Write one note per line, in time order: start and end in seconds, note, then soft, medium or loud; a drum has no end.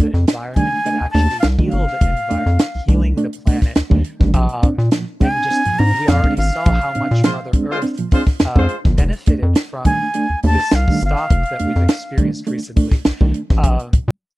0.14 0.25 F2 medium
0.14 snare soft
0.27 snare loud
0.27 closed hi-hat loud
0.55 0.67 D#3 medium
0.55 0.67 G3 medium
0.55 0.68 A3 medium
0.55 0.67 D4 medium
0.55 1.10 G#5 loud
0.55 kick medium
0.55 closed hi-hat medium
0.72 0.77 A3 soft
0.72 0.77 D4 soft
0.86 0.96 A3 medium
0.86 0.97 D4 medium
0.86 closed hi-hat medium
1.01 1.06 D#2 soft
1.11 1.27 D#2 medium
1.11 1.25 A3 medium
1.11 1.26 D4 medium
1.11 1.39 A5 loud
1.11 open hi-hat medium
1.30 snare soft
1.40 1.47 F5 loud
1.40 snare loud
1.40 closed hi-hat medium
1.44 1.57 C2 loud
1.59 1.68 D#3 medium
1.59 1.68 G3 medium
1.59 1.69 A3 medium
1.59 1.69 D4 medium
1.59 kick medium
1.69 1.79 A3 soft
1.69 1.79 D4 soft
1.69 2.83 F5 medium
1.69 closed hi-hat medium
1.73 1.86 G1 medium
1.87 snare soft
2.01 2.14 F1 medium
2.01 kick loud
2.01 closed hi-hat medium
2.17 closed hi-hat medium
2.31 2.38 F2 soft
2.31 2.42 A3 medium
2.31 2.42 D4 medium
2.31 closed hi-hat medium
2.46 2.58 F2 medium
2.46 snare soft
2.59 snare loud
2.59 closed hi-hat loud
2.75 2.80 C2 medium
2.88 3.13 C2 medium
2.88 2.99 D#3 medium
2.88 2.99 G3 medium
2.88 3.00 A3 medium
2.88 3.00 D4 medium
2.88 kick medium
2.88 closed hi-hat medium
3.04 3.09 A3 soft
3.04 3.09 D4 soft
3.17 3.28 A3 medium
3.17 3.29 D4 medium
3.17 closed hi-hat medium
3.33 closed hi-hat medium
3.46 3.57 A3 medium
3.46 3.58 D4 medium
3.46 kick medium
3.46 open hi-hat medium
3.62 kick medium
3.62 snare soft
3.75 3.82 D#2 medium
3.75 snare loud
3.75 closed hi-hat medium
3.90 4.03 D#2 medium
3.90 4.00 D#3 medium
3.90 4.00 G3 medium
3.90 4.01 A3 medium
3.90 4.01 D4 medium
3.90 kick medium
4.04 closed hi-hat medium
4.20 4.32 A1 loud
4.20 4.30 D#3 medium
4.20 4.30 G3 medium
4.20 4.30 A3 medium
4.20 4.30 D4 medium
4.20 kick loud
4.20 snare soft
4.34 4.47 A#1 loud
4.34 4.45 A#2 medium
4.34 4.45 F3 medium
4.34 kick loud
4.34 closed hi-hat medium
4.49 closed hi-hat medium
4.62 4.69 A#2 soft
4.62 4.74 C4 medium
4.62 4.74 D4 medium
4.62 kick loud
4.62 closed hi-hat medium
4.78 4.90 A#2 loud
4.78 snare soft
4.91 5.03 A#2 medium
4.91 5.03 F3 medium
4.91 snare loud
4.91 closed hi-hat loud
5.20 5.32 G#3 medium
5.20 5.32 C4 medium
5.20 5.32 D4 medium
5.20 5.80 G#5 loud
5.20 kick medium
5.20 closed hi-hat medium
5.37 5.42 C4 soft
5.37 5.42 D4 soft
5.50 5.61 C4 medium
5.50 5.62 D4 medium
5.50 closed hi-hat medium
5.65 5.71 G#2 soft
5.65 5.75 A#2 medium
5.65 5.75 F3 medium
5.65 closed hi-hat medium
5.79 5.92 G#2 medium
5.79 5.90 C4 medium
5.79 5.90 D4 medium
5.79 6.10 A#5 loud
5.79 open hi-hat medium
5.95 snare soft
6.08 6.21 F2 medium
6.08 6.20 A#2 medium
6.08 6.19 F3 medium
6.08 6.37 F5 loud
6.08 snare loud
6.08 closed hi-hat medium
6.23 6.33 G#3 medium
6.23 6.33 C4 medium
6.23 6.33 D4 medium
6.23 kick medium
6.37 6.50 G#1 medium
6.37 7.49 F5 loud
6.37 closed hi-hat medium
6.52 snare soft
6.65 6.79 A#1 loud
6.65 6.77 A#2 medium
6.65 6.77 F3 medium
6.65 kick loud
6.65 closed hi-hat medium
6.81 closed hi-hat soft
6.95 7.02 A#2 soft
6.95 7.06 C4 medium
6.95 7.07 D4 medium
6.95 closed hi-hat medium
7.10 7.22 A#2 loud
7.10 snare soft
7.24 7.36 A#2 medium
7.24 7.36 F3 medium
7.24 7.34 G#3 medium
7.24 7.34 F4 loud
7.24 7.34 C5 medium
7.24 snare loud
7.24 closed hi-hat loud
7.53 7.64 G#3 medium
7.53 7.64 C4 medium
7.53 7.64 D4 medium
7.53 kick medium
7.53 closed hi-hat medium
7.71 7.79 G#3 medium
7.71 7.79 F4 loud
7.71 7.79 C5 loud
7.82 7.93 C4 medium
7.82 7.94 D4 medium
7.82 closed hi-hat medium
7.97 8.08 A#2 medium
7.97 8.08 F3 medium
7.97 closed hi-hat medium
8.11 8.22 G#3 medium
8.11 8.23 C4 medium
8.11 8.23 D4 medium
8.11 8.22 F4 medium
8.11 8.22 C5 medium
8.11 kick medium
8.11 open hi-hat medium
8.27 kick medium
8.27 snare soft
8.39 8.47 F2 medium
8.39 snare loud
8.39 closed hi-hat medium
8.56 8.67 F2 medium
8.56 8.65 G#3 medium
8.56 8.76 G#3 medium
8.56 8.65 C4 medium
8.56 8.66 D4 medium
8.56 8.75 F4 medium
8.56 8.76 C5 medium
8.56 kick loud
8.69 closed hi-hat medium
8.84 8.97 G1 loud
8.84 8.95 A#2 medium
8.84 8.95 F3 medium
8.84 kick loud
8.84 snare soft
8.98 9.12 F1 loud
8.98 kick loud
8.98 closed hi-hat medium
9.13 closed hi-hat soft
9.26 9.34 F2 soft
9.26 9.39 A3 medium
9.26 9.39 D4 medium
9.26 kick loud
9.26 closed hi-hat medium
9.43 9.54 F2 loud
9.55 snare loud
9.55 closed hi-hat loud
9.85 9.97 D#3 medium
9.85 9.97 G3 medium
9.85 9.97 A3 medium
9.85 9.97 D4 medium
9.85 10.40 G#5 loud
9.85 kick medium
9.85 closed hi-hat medium
10.02 10.07 A3 soft
10.02 10.07 D4 medium
10.14 10.26 A3 medium
10.14 10.26 D4 medium
10.14 closed hi-hat medium
10.30 10.35 D#2 medium
10.43 10.57 D#2 medium
10.43 10.55 A3 medium
10.43 10.55 D4 medium
10.43 10.77 A5 loud
10.43 open hi-hat medium
10.58 snare soft
10.71 10.86 C2 loud
10.71 11.03 F5 loud
10.71 snare loud
10.71 closed hi-hat medium
10.88 10.98 D#3 medium
10.88 10.98 G3 medium
10.88 10.98 A3 medium
10.88 10.99 D4 medium
10.88 kick medium
11.01 11.15 G1 medium
11.01 closed hi-hat medium
11.05 12.16 F5 medium
11.16 snare soft
11.30 11.44 F1 medium
11.30 kick loud
11.30 closed hi-hat medium
11.46 closed hi-hat medium
11.59 11.67 F2 soft
11.59 11.71 A3 medium
11.59 11.71 D4 medium
11.59 closed hi-hat medium
11.75 11.87 F2 loud
11.75 snare soft
11.88 snare loud
11.88 closed hi-hat loud
12.18 12.29 D#3 medium
12.18 12.29 G3 medium
12.18 12.29 A3 medium
12.18 12.29 D4 medium
12.18 kick medium
12.18 closed hi-hat medium
12.47 12.58 A3 medium
12.47 12.59 D4 medium
12.47 closed hi-hat medium
12.62 closed hi-hat medium
12.76 12.87 A3 medium
12.76 12.87 D4 medium
12.76 kick medium
12.76 open hi-hat medium
12.91 kick medium
12.91 snare soft
13.05 13.12 C2 medium
13.05 snare loud
13.05 closed hi-hat medium
13.21 13.32 C2 medium
13.21 13.31 D#3 medium
13.21 13.31 G3 medium
13.21 13.31 A3 medium
13.21 13.31 D4 medium
13.21 kick medium
13.34 13.41 A3 soft
13.34 13.41 D4 soft
13.34 closed hi-hat medium
13.50 13.62 A1 medium
13.50 kick loud
13.50 snare soft
13.64 13.77 A#1 loud
13.64 kick loud
13.64 closed hi-hat medium
13.79 closed hi-hat soft
13.93 13.99 A#2 soft
13.93 kick loud
13.93 closed hi-hat medium